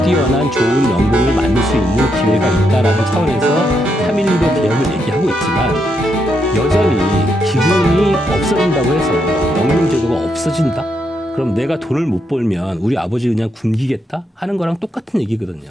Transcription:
Already playing: upright bass F#2, trombone section D#3 B3
0.12 baritone saxophone D#3, upright piano F#3 F#4 F#5, high conga, low agogo, claves
0.26 upright bass E2, high conga, low timbale, short guiro
0.40 upright piano B3 B4 B5, low agogo, short guiro
0.55 baritone saxophone F#3, cowbell, high conga, low agogo, long guiro, claves
0.70 upright piano E4 E5 E6, high conga
0.84 upright piano B3 B4 B5, cowbell, high conga, low agogo, short guiro
0.98 upright bass B1, trombone section A2 F#3, upright piano G3 G4 G5, high conga, low conga, low agogo, short guiro, claves
1.13 baritone saxophone E3, cowbell, high conga, long guiro
1.27 trombone section B2 G3, upright piano E3 E4 E5, high conga, low agogo
1.41 upright bass B1, cowbell, high conga, low agogo, short guiro, claves
1.55 trombone section D#3 A3, upright piano F#3 F#4 F#5, baritone saxophone G3, high conga, short guiro
1.69 upright piano D#3 D#4 D#5, cowbell, low agogo, long guiro
1.84 high conga
1.98 baritone saxophone D#3, trombone section D#3 B3, upright piano A3 A4 A5, cowbell, high conga, low agogo, short guiro, claves
2.12 upright bass F#2, upright piano D#3 D#4 D#5, trombone section F#3 D#4, high conga, short guiro
2.26 cowbell, low agogo, long guiro
2.40 baritone saxophone D#3, upright piano F#3 F#4 F#5, high conga, low agogo, claves
2.55 upright bass G2, cowbell, high conga, low timbale, short guiro
2.69 upright piano A3 A4 A5, cowbell, low agogo, short guiro
2.84 baritone saxophone E3, cowbell, high conga, low agogo, long guiro, claves
2.98 upright piano D4 D5 D6, high conga
3.12 upright piano A3 A4 A5, cowbell, high conga, low agogo, short guiro
3.27 upright bass B2, trombone section B2 G3, upright piano G3 G4 G5, high conga, low conga, low agogo, short guiro, claves
3.41 baritone saxophone D3, trombone section D3 B3, cowbell, high conga, long guiro
3.56 upright piano D3 D4 D5, trombone section D3 B3, high conga, low agogo
3.70 upright bass B2, cowbell, high conga, low timbale, low agogo, short guiro, claves
3.84 trombone section D#3 A3, upright piano F#3 F#4 F#5, baritone saxophone G3, high conga, short guiro
3.98 upright piano D#3 D#4 D#5, cowbell, high conga, low agogo, long guiro
4.13 high conga
4.27 baritone saxophone D#3, upright piano A3 A4 A5, cowbell, high conga, high timbale, low agogo, short guiro, claves
4.41 upright bass B2, upright piano D#3 D#4 D#5, short guiro
4.46 high timbale
4.55 cowbell, high conga, low timbale, low agogo, long guiro
4.65 low timbale
4.70 baritone saxophone D#3, upright piano F#3 F#4 F#5, low agogo, claves
4.84 upright bass E2, cowbell, low conga, low timbale, short guiro
4.93 low timbale
4.98 upright piano B3 B4 B5, cowbell, low conga, low agogo, short guiro
5.02 low timbale
5.12 cowbell, high conga, low agogo, long guiro, claves
5.27 upright piano B3 B4 B5, horn section G4 B4, high conga
5.41 upright piano E4 E5 E6, cowbell, high conga, low agogo, short guiro
5.55 upright bass B1, upright piano B3 B4 B5, high conga, low conga, low agogo, short guiro, claves
5.69 horn section E4 G4, cowbell, high conga, low conga, long guiro
5.84 upright piano E4 E5 E6, high conga, low agogo
5.98 upright bass B1, horn section E4 A4, cowbell, high conga, low agogo, short guiro, claves
6.13 upright piano A3 A4 A5, horn section E4 G4, high conga, short guiro
6.26 upright piano D#3 D#4 D#5, horn section D#4 F#4, cowbell, high conga, low agogo, long guiro
6.42 upright piano F#3 F#4 F#5, horn section D#4 F#4, high conga
6.55 horn section F#4 A4, cowbell, high conga, low agogo, short guiro, claves
6.70 upright bass F#2, upright piano D#3 D#4 D#5, high conga, short guiro
6.83 upright piano F#3 F#4 F#5, cowbell, low agogo, long guiro
6.98 upright piano D#3 D#4 D#5, high conga, low agogo, claves
7.12 upright bass G2, cowbell, high conga, short guiro
7.26 upright piano G3 G4 G5, cowbell, high conga, low agogo, short guiro
7.41 cowbell, high conga, low agogo, long guiro, claves
7.56 upright piano A3 A4 A5, horn section G4 B4, high conga
7.69 upright piano D4 D5 D6, cowbell, high conga, low agogo, short guiro
7.83 upright bass D2, upright piano A3 A4 A5, horn section E4 G4, high conga, low conga, low agogo, short guiro, claves
7.98 cowbell, high conga, low conga, long guiro
8.12 upright piano D4 D5 D6, high conga, low agogo
8.27 upright bass B1, horn section D4 A4, cowbell, high conga, low timbale, low agogo, short guiro, claves
8.41 upright piano A3 A4 A5, horn section E4 G4, high conga, short guiro
8.55 upright piano D#3 D#4 D#5, horn section D#4 F#4, cowbell, high conga, low agogo, long guiro
8.70 upright piano F#3 F#4 F#5, horn section D#4 F#4, high conga
8.84 horn section F#4 A4, cowbell, high conga, high timbale, low agogo, short guiro, claves
8.98 upright bass D#2, upright piano D#3 D#4 D#5, high conga, high timbale, short guiro
9.12 upright piano F#3 F#4 F#5, cowbell, high conga, high timbale, low agogo, long guiro
9.26 upright bass D#2, upright piano D#3 D#4 D#5, high conga, low timbale, low agogo, claves
9.41 upright bass E2, cowbell, high conga, low timbale, short guiro
9.55 upright piano G3 G4 G5, horn section E4 A4, cowbell, low timbale, low agogo, short guiro
9.69 upright bass E2, upright piano E3 B3 E4 G4 B4 E5, horn section E4, low bongo, low conga, low timbale, long guiro, claves

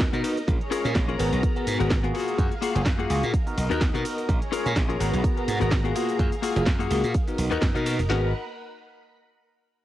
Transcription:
Already playing: tine electric piano D#4 F#4 A#4, string machine A#4 D#5
0.00 kick, snare, closed hi-hat, cabasa
0.13 slap bass B2, tine electric piano B3 D#4 F#4 A#4, clean electric guitar B3 D#4 F#4 A#4, closed hi-hat, cabasa
0.24 tine electric piano B3 D#4 F#4 A#4, open hi-hat, ride, cabasa
0.36 muted clean electric guitar stroke, closed hi-hat, cabasa
0.47 slap bass A#1, tine electric piano C#4 F4 G#4 A#4, string machine G#4 C#5 A#5, kick, closed hi-hat, cabasa
0.61 closed hi-hat
0.71 clean electric guitar C#4 F4 G#4 A#4, open hi-hat, ride, cabasa
0.84 slap bass A#2, tine electric piano C#4 F4 G#4 A#4, closed hi-hat, cabasa
0.95 slap bass A#1, kick, snare, closed hi-hat, cabasa
1.08 clean electric guitar C#4 F4 G#4 A#4, closed hi-hat
1.18 slap bass G#1, clean electric guitar B3 F#4 G#4 A#4, tine electric piano B3 F#4 G#4 A#4, string machine B3 F#4, open hi-hat, ride, cabasa
1.32 slap bass B1, closed hi-hat, cabasa
1.43 kick, closed hi-hat, cabasa
1.56 tine electric piano B3 F#4 G#4 A#4, closed hi-hat
1.67 slap bass G#2, open hi-hat, ride, cabasa
1.79 slap bass G#1, clean electric guitar B3 F#4 G#4 A#4, closed hi-hat, cabasa
1.90 kick, snare, closed hi-hat, cabasa
2.03 tine electric piano A#3 F4 F#4 G#4, clean electric guitar B3 F#4 G#4 A#4, closed hi-hat
2.14 clean electric guitar A#3 F4 F#4 G#4, string machine G#4 F5 A#5, open hi-hat, ride, cabasa
2.28 closed hi-hat, cabasa
2.38 slap bass F#2, tine electric piano A#3 F4 F#4 G#4, kick, closed hi-hat, cabasa
2.52 closed hi-hat
2.62 clean electric guitar A#3 F4 F#4 G#4, open hi-hat, ride, cabasa
2.75 slap bass F#1, tine electric piano A#3 F4 F#4 G#4, closed hi-hat, cabasa
2.86 kick, snare, closed hi-hat, cabasa
2.99 clean electric guitar A#3 F4 F#4 G#4, closed hi-hat
3.10 slap bass C#2, tine electric piano A#3 F4 F#4 G#4, open hi-hat, ride, cabasa
3.23 slap bass A#2, closed hi-hat, cabasa
3.34 string machine A#4 D#5, kick, closed hi-hat, cabasa
3.47 tine electric piano B3 D#4 F#4 A#4, closed hi-hat, cabasa
3.58 slap bass B1, open hi-hat, ride, cabasa
3.70 slap bass D#2, clean electric guitar B3 D#4 F#4 A#4, closed hi-hat, cabasa
3.81 kick, snare, closed hi-hat, cabasa
3.94 slap bass B2, clean electric guitar B3 D#4 F#4 A#4, tine electric piano B3 D#4 F#4 A#4, closed hi-hat, cabasa
4.05 open hi-hat, ride, cabasa
4.18 muted clean electric guitar stroke, closed hi-hat, cabasa
4.29 slap bass A#1, tine electric piano C#4 F4 G#4 A#4, string machine G#4 C#5 A#5, kick, closed hi-hat, cabasa
4.42 closed hi-hat
4.52 clean electric guitar C#4 F4 G#4 A#4, open hi-hat, ride, cabasa
4.66 slap bass A#2, tine electric piano C#4 F4 G#4 A#4, closed hi-hat, cabasa
4.76 slap bass A#1, kick, snare, closed hi-hat, cabasa
4.89 clean electric guitar C#4 F4 G#4 A#4, closed hi-hat
4.99 slap bass G#1, clean electric guitar B3 F#4 G#4 A#4, tine electric piano B3 F#4 G#4 A#4, string machine B3 F#4, open hi-hat, ride, cabasa
5.13 slap bass B1, closed hi-hat, cabasa
5.24 kick, closed hi-hat, cabasa
5.37 tine electric piano B3 F#4 G#4 A#4, closed hi-hat
5.48 slap bass G#2, open hi-hat, ride, cabasa
5.60 slap bass G#1, clean electric guitar B3 F#4 G#4 A#4, closed hi-hat, cabasa
5.71 kick, snare, closed hi-hat, cabasa
5.84 tine electric piano A#3 F4 F#4 G#4, clean electric guitar B3 F#4 G#4 A#4, closed hi-hat
5.95 clean electric guitar A#3 F4 F#4 G#4, string machine G#4 F5, open hi-hat, ride, cabasa
6.09 closed hi-hat, cabasa
6.19 slap bass F#2, tine electric piano A#3 F4 F#4 G#4, kick, closed hi-hat, cabasa
6.32 closed hi-hat, cabasa
6.42 clean electric guitar A#3 F4 F#4 G#4, open hi-hat, ride, cabasa
6.56 slap bass F#1, tine electric piano A#3 F4 F#4 G#4, closed hi-hat, cabasa
6.66 slap bass F#2, kick, snare, closed hi-hat, cabasa
6.79 clean electric guitar A#3 F4 F#4 G#4, closed hi-hat, cabasa
6.90 slap bass C#2, tine electric piano A#3 F4 F#4 G#4, open hi-hat, ride, cabasa
7.04 slap bass A#2, closed hi-hat, cabasa
7.14 string machine A#4 D#5, kick, closed hi-hat, cabasa
7.27 tine electric piano B3 D#4 F#4 A#4, closed hi-hat, cabasa
7.38 slap bass B1, open hi-hat, ride, cabasa
7.51 slap bass D#2, clean electric guitar B3 D#4 F#4 A#4, closed hi-hat, cabasa
7.62 slap bass F#2, kick, snare, closed hi-hat, cabasa
7.74 slap bass B2, clean electric guitar B3 D#4 F#4 A#4, tine electric piano B3 D#4 F#4 A#4, closed hi-hat, cabasa
7.86 tine electric piano B3 D#4 F#4 A#4, open hi-hat, ride, cabasa
7.98 slap bass F#1, muted clean electric guitar stroke, closed hi-hat, cabasa
8.09 slap bass G#1, tine electric piano B3 F#4 G#4 A#4, clean electric guitar B3 F#4 A#4, string machine A#4 F#5 B5, snare

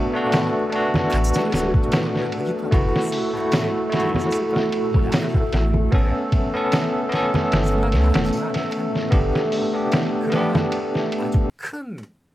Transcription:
Already playing: tine electric piano A3 D4 F#4, synth texture A3 A4, ambient pad B3 B4
0.13 tine electric piano A3 D4 F#4
0.32 snare, ride, tambourine
0.69 tine electric piano A3 D4, ride
0.75 tine electric piano F#4
0.94 snare, low conga
1.12 sub bass A1, ride
1.36 snare
1.52 sub bass D1, snare, ride
1.74 kick
1.92 snare, ride, tambourine
2.16 snare
2.32 ride
2.71 sub bass F#1, tine electric piano A3 E4 F#4, ambient pad A3 A4, kick, ride
2.96 snare
3.12 open hi-hat
3.34 tine electric piano A3 E4 F#4
3.52 snare, ride, tambourine
3.90 tine electric piano A3 E4, snare, ride
3.96 tine electric piano F#4
4.14 snare, low conga
4.32 ride
4.56 snare
4.72 ride
4.94 kick
5.12 snare, ride, tambourine
5.34 kick
5.52 sub bass A1, snare, ride
5.74 low conga
5.92 sub bass A1, tine electric piano B3 C#4 A4, kick, ride
6.32 kick, ride
6.53 tine electric piano B3 C#4 A4
6.72 snare, ride, tambourine
7.09 tine electric piano B3 C#4, ride
7.14 tine electric piano A4, snare
7.34 snare, low conga
7.52 sub bass G1, snare, ride
7.92 sub bass C#2, snare, ride
8.14 sub bass E1, snare, ride
8.33 tambourine
8.54 snare, ride
8.72 ride
8.96 snare
9.11 sub bass G1, tine electric piano B3 D4 G4, kick, ride
9.36 snare
9.52 open hi-hat
9.73 tine electric piano B3 D4 G4
9.92 snare, ride, tambourine
10.30 tine electric piano B3 D4, snare, ride
10.36 tine electric piano G4
10.55 snare, low conga
10.72 ride
10.95 snare
11.12 ride
11.34 kick

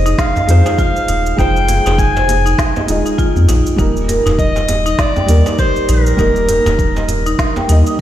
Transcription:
Already playing: sub bass F1, felt piano G#3 D#4 F4 C5, clarinet D#5
0.06 marimba D#4, shaker
0.18 clarinet F5, kick, snare, shaker
0.35 marimba D#5, djembe tone, djembe bass, shaker
0.47 sub bass F2, felt piano G#3 D#4 F4 C5, closed hi-hat, shaker
0.66 marimba D#4, djembe slap, shaker
0.78 marimba F4, clarinet F5, kick, shaker
0.96 shaker
1.09 sub bass D#1, marimba D#4, closed hi-hat, djembe tone, shaker
1.26 shaker
1.37 sub bass F1, felt piano G#3 D#4 F4 C5, marimba D#4, clarinet G5, kick, shaker
1.56 shaker
1.69 marimba G#4, closed hi-hat, djembe tone, shaker
1.86 sub bass F1, marimba D#4, djembe slap, shaker
1.98 clarinet G#5, kick, shaker
2.16 marimba C5, djembe slap, shaker
2.29 closed hi-hat, djembe tone, shaker
2.46 marimba D#4, shaker
2.58 kick, snare, shaker
2.76 marimba D#5, djembe slap, djembe tone, shaker
2.87 sub bass D#1, felt piano G#3 D#4 F4 D#5, closed hi-hat, shaker
3.06 marimba D#4, shaker
3.18 marimba F4, kick, shaker
3.36 sub bass F2, djembe bass, shaker
3.48 sub bass A#1, marimba D#4, closed hi-hat, djembe slap, djembe tone, shaker
3.67 shaker
3.76 sub bass D#1, felt piano G3 A#3 D#4 A#4, marimba D#4, kick, shaker
3.97 shaker
4.08 marimba A#4, closed hi-hat, djembe tone, shaker
4.26 sub bass D#1, marimba D#4, djembe slap, djembe bass, shaker
4.38 clarinet D#5, kick, shaker
4.56 marimba D#5, djembe slap, shaker
4.69 closed hi-hat, djembe tone, shaker
4.86 marimba D#4, shaker
4.99 clarinet D5, kick, snare, shaker
5.16 marimba G5, djembe tone, djembe bass, shaker
5.26 sub bass D#2, felt piano G3 A#3 D#4, closed hi-hat, shaker
5.30 felt piano A#4
5.46 marimba D#4, djembe slap, shaker
5.59 marimba G4, clarinet C5, kick, shaker
5.76 shaker
5.89 sub bass A#1, marimba D#4, clarinet A#4, closed hi-hat, djembe tone, shaker
6.06 shaker
6.17 sub bass D#1, felt piano G3 A#3 D#4 A#4, marimba D#4, kick, shaker
6.36 shaker
6.49 marimba A#4, closed hi-hat, djembe tone, shaker
6.66 sub bass D#1, marimba D#4, djembe slap, djembe bass, shaker
6.79 kick, shaker
6.96 marimba D#5, djembe slap, shaker
7.08 closed hi-hat, djembe tone, shaker
7.26 marimba D#4, shaker
7.39 kick, snare, shaker
7.56 marimba G5, djembe slap, djembe tone, shaker
7.68 sub bass D#2, felt piano G3 A#3 D#4 D#5, marimba D#4, closed hi-hat, shaker
7.87 marimba D#6, shaker

